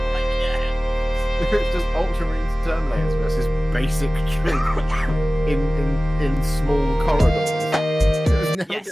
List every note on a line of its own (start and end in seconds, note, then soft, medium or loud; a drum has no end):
0.00 7.17 D#1 medium
0.00 8.55 D#3 medium
0.00 8.55 A#3 medium
0.00 2.74 C4 medium
0.00 1.71 D#4 medium
0.00 8.55 G4 medium
0.00 0.82 C5 loud
0.00 8.55 C5 medium
0.82 2.65 C5 loud
2.95 5.07 D#3 medium
3.22 5.34 A#3 medium
3.22 3.74 G4 medium
3.22 5.35 C5 medium
3.75 5.34 G4 medium
5.07 7.20 D#3 medium
5.34 7.73 A#3 medium
5.34 5.86 G4 medium
5.34 7.74 C5 medium
5.87 7.46 G4 medium
6.66 7.21 A#4 medium
7.19 7.29 D#1 loud
7.19 8.55 D#3 medium
7.19 7.45 D#5 medium
7.19 7.74 F5 loud
7.19 kick loud
7.19 cabasa soft
7.46 7.73 G4 medium
7.46 cabasa medium
7.60 cabasa soft
7.72 8.25 A#3 medium
7.72 8.26 G4 medium
7.72 7.99 C5 medium
7.72 8.26 D#5 loud
7.72 clap loud
7.72 cabasa soft
8.00 8.09 G1 loud
8.00 8.27 C5 medium
8.00 cabasa medium
8.14 cabasa soft
8.25 8.55 A#3 medium
8.25 8.55 G4 medium
8.25 8.55 C5 medium
8.25 8.55 D5 loud
8.25 kick loud
8.25 cabasa soft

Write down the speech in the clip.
Fine, yeah. it's just Ultramarines Terminators versus basic troops in, in in small corridors. It was never Yes.